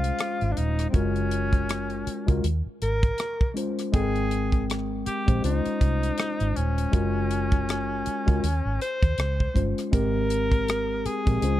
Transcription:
Already playing: C2 G#3 C#4 F4 C5
0.04 closed hi-hat
0.19 cross-stick, closed hi-hat
0.41 G#1, closed hi-hat
0.52 D4
0.57 D#1 D#4, closed hi-hat
0.79 cross-stick, closed hi-hat
0.90 G#3 C4 F4, closed hi-hat
0.94 F#1 C#4 F#4 A#4, kick
1.16 closed hi-hat
1.31 closed hi-hat
1.53 kick, closed hi-hat
1.69 cross-stick, closed hi-hat
1.90 closed hi-hat
2.07 muted fingered electric bass stroke, closed hi-hat
2.27 C#2 G#3 F4 F#4 A#4, kick, closed hi-hat
2.44 D#2, closed hi-hat
2.66 muted fingered electric bass stroke
2.82 G#1 A#4, closed hi-hat
3.03 kick, closed hi-hat
3.18 cross-stick, closed hi-hat
3.41 kick
3.54 G#3 C#4 F4 C5, closed hi-hat
3.79 cross-stick, closed hi-hat
3.92 G#1 G#3 C4 G#4 A4 G5, kick, closed hi-hat
4.02 A#4
4.16 closed hi-hat
4.31 closed hi-hat
4.52 kick, closed hi-hat
4.70 cross-stick, closed hi-hat
5.06 G4, muted fingered electric bass stroke, closed hi-hat
5.26 A#1 G#3 C4 G4 C5, kick, closed hi-hat
5.42 C#2 G#3 C#4 D#4 F4 C5, closed hi-hat
5.66 muted fingered electric bass stroke, closed hi-hat
5.81 C2, kick, closed hi-hat
6.03 closed hi-hat
6.18 cross-stick, closed hi-hat
6.40 G#1, closed hi-hat
6.56 D#1 C#4, closed hi-hat
6.78 closed hi-hat
6.92 F#1 G#3 F4 F#4 A#4, kick, closed hi-hat
7.31 closed hi-hat
7.52 kick, closed hi-hat
7.69 cross-stick, closed hi-hat
8.06 muted fingered electric bass stroke, closed hi-hat
8.26 C#2 G#3 F4 F#4 A#4, kick, closed hi-hat
8.44 D#2, closed hi-hat
8.65 G#1
8.81 C5, closed hi-hat
9.03 D#2, kick, closed hi-hat
9.18 C#2, cross-stick, closed hi-hat
9.40 kick
9.54 G1 G#3 C#4 F4 C5, kick, closed hi-hat
9.78 cross-stick, closed hi-hat
9.91 G#1 G#3 C4 G4 A#4, kick, closed hi-hat
10.30 closed hi-hat
10.52 kick, closed hi-hat
10.68 cross-stick, closed hi-hat
11.06 G#4, muted fingered electric bass stroke, closed hi-hat
11.26 A#1 G#3 C4 G4 A#4, kick, closed hi-hat
11.41 C#2 G#3 C#4 F4 C5, closed hi-hat

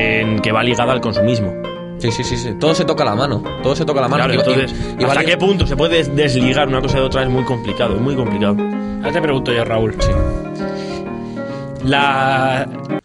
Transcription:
Already playing: C3 F3 C4 D#4 G#4
0.23 C5
0.36 C4 D#4
0.71 A#4
0.82 A#2 F3 D4 G#4
1.16 D5
1.29 F3
1.64 C5
1.76 F3
2.08 A#4
2.21 F3
2.66 D#3 G3 C#4 F4 C#5
2.97 A#4
3.12 D#3
3.44 C#3 C5
3.58 C3 E3 A#3 G4
3.90 G4
4.04 E3
4.38 D5
4.50 A#2 F3 D4 G#4
4.84 G#4
4.97 F3 D4
5.32 G#4
5.44 F3 G#4
5.77 D4
5.91 F3 C5
6.26 D4
6.40 D#3 G3 C#4 F4 G4
6.74 F4
6.88 G3 A#4
7.19 G4
7.34 A#2 A#4
7.68 C5
7.81 G3 F4
8.13 C#4
8.26 G#3 A#4
8.59 G#4
8.73 C4
9.05 A#4
9.19 D#3 F#4
9.49 C5
9.66 F#3
9.98 F3 C#5
10.13 D#3 G3 C#4 F4
10.45 F4
10.59 G3 C#4
10.90 F4
11.06 A#2 F4
11.37 C#4
11.49 C#3
11.81 C3
11.95 A#2 F3 C#4 F4 G#4
12.29 F4
12.43 C3
12.74 C#3
12.89 D#3 G3 C#4 F4 G4

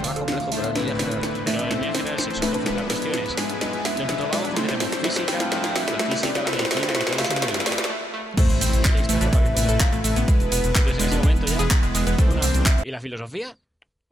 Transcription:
Already playing: D2 D3 F3 D4 C5, riser
0.04 F5, open hi-hat
0.16 A4, closed hi-hat
0.28 snare, closed hi-hat
0.40 A3, closed hi-hat
0.52 A2 A3 D4 F4 C5 E5, open hi-hat
0.64 B3, closed hi-hat
0.76 A2 A3 C4 E4 B4, snare, closed hi-hat
0.88 closed hi-hat
0.99 C4, snare, open hi-hat
1.11 closed hi-hat
1.23 snare, closed hi-hat
1.35 closed hi-hat
1.47 A2 A3 C4 E4 B4 E5, snare, open hi-hat
1.59 D4, closed hi-hat
1.71 A2 A3 C4 E4 C5, snare, closed hi-hat
1.83 closed hi-hat
1.95 C4 C5, snare, open hi-hat
2.07 closed hi-hat
2.18 snare, closed hi-hat
2.30 closed hi-hat
2.42 A2 A3 C4 E4 B4, snare, open hi-hat
2.54 D4, closed hi-hat
2.66 E2 G#2 B2 G#3 B3 E4 B4, snare, closed hi-hat
2.78 closed hi-hat
2.90 B3, snare, open hi-hat
3.02 closed hi-hat
3.14 snare, closed hi-hat
3.26 closed hi-hat
3.37 G#2 G#3 B3 E4 B4 G#5, snare, open hi-hat
3.50 D4, closed hi-hat
3.61 G#2 G#3 B3 E4 B4, snare, closed hi-hat
3.73 closed hi-hat
3.85 B3 E5, snare, open hi-hat
3.97 closed hi-hat
4.09 snare, closed hi-hat
4.21 closed hi-hat
4.33 G#2 G#3 B3 E4 B4 D5, snare, open hi-hat
4.45 D4, closed hi-hat
4.56 C2 A2 C3 G3 A3 C4 D4 E4 G4 C5, snare, closed hi-hat
4.69 snare, closed hi-hat
4.80 C4, snare, open hi-hat
4.92 snare, closed hi-hat
5.04 A2 A3 C4 E4 B4, snare, closed hi-hat
5.16 snare, closed hi-hat
5.28 C4 G5, snare, open hi-hat
5.40 snare, closed hi-hat
5.52 A2 A3 C4 E4 B4, snare, closed hi-hat
5.64 snare, closed hi-hat
5.75 C4 E5, snare, open hi-hat
5.88 snare, closed hi-hat
5.99 A2 A3 C4 E4 B4, snare, closed hi-hat
6.11 snare, closed hi-hat
6.23 C4 D5, snare, open hi-hat
6.35 snare, closed hi-hat
6.47 D2 A2 D3 F3 A3 C4 E4 F4 B4 C5, snare, closed hi-hat
6.53 snare
6.59 snare, closed hi-hat
6.65 snare
6.71 A2 A3 C4 E4 B4, snare, open hi-hat
6.77 snare
6.83 snare, closed hi-hat
6.89 snare
6.95 A2 A3 C4 E4 B4, snare, closed hi-hat
7.01 snare
7.07 snare, closed hi-hat
7.13 snare
7.18 A2 A3 C4 E4 B4 F5, snare, open hi-hat
7.24 snare
7.31 snare, closed hi-hat
7.36 snare
7.42 A2 A3 C4 E4 B4, snare, closed hi-hat
7.48 snare
7.54 snare, closed hi-hat
7.60 snare
7.66 A2 A3 C4 E4 B4 D5, snare, open hi-hat
7.72 snare
7.78 snare, closed hi-hat
7.84 snare
7.90 A3
8.14 A3
8.37 A2 C3 A3 C4 E4 A4 C5, kick, closed hi-hat, crash, ride, impact, cabasa
8.50 A1, closed hi-hat, cabasa
8.61 A1 C4 C5, open hi-hat, ride, cabasa
8.73 A1, closed hi-hat, cabasa
8.85 E5, kick, clap, closed hi-hat, ride, cabasa
8.97 A1, closed hi-hat, cabasa
9.09 A1 A2 A3 C4 E4 A4 B4, open hi-hat, ride, cabasa
9.21 A1 D4 D5, closed hi-hat, cabasa
9.33 A3 A4 E5, kick, closed hi-hat, ride, cabasa
9.45 A1, cabasa
9.56 A1 A2 A3 C4 E4 B4, open hi-hat, ride, cabasa
9.69 A1 A4 A5, closed hi-hat, cabasa
9.80 F5, kick, clap, closed hi-hat, ride, cabasa
9.92 A1 A3 A4, closed hi-hat, cabasa
10.04 A1 A3 A4 E5, open hi-hat, ride, cabasa
10.16 A1 B3 B4, closed hi-hat, cabasa
10.28 E3 G#3 B3 E4 G#4 B4, kick, closed hi-hat, ride, cabasa
10.40 E1, closed hi-hat, cabasa
10.52 E1 B3 B4, open hi-hat, ride, cabasa
10.64 E1, closed hi-hat, cabasa
10.75 kick, clap, closed hi-hat, ride, cabasa
10.88 E1, closed hi-hat, cabasa
10.99 E1 G#3 B3 E4 G#4 B4, open hi-hat, ride, cabasa
11.12 E1 D4 D5, closed hi-hat, cabasa
11.23 G#3 G#4, kick, closed hi-hat, ride, cabasa
11.35 E1, cabasa
11.47 E1 G#3 B3 E4 B4, open hi-hat, ride, cabasa
11.59 E1 G#4 G#5, closed hi-hat, cabasa
11.71 kick, clap, closed hi-hat, ride, cabasa
11.83 E1 G#3 G#4, closed hi-hat, cabasa
11.95 E1 G#3 G#4, open hi-hat, ride, cabasa
12.07 E1 B3 B4, closed hi-hat, cabasa
12.18 C3 D3 G3 A3 C4 D4 A4 C5, kick, closed hi-hat, ride, cabasa
12.31 C2, closed hi-hat, cabasa
12.42 C2 C4 C5, open hi-hat, ride, cabasa
12.54 C2, closed hi-hat, cabasa
12.66 E5, kick, clap, closed hi-hat, ride, cabasa
12.78 C2, closed hi-hat, cabasa

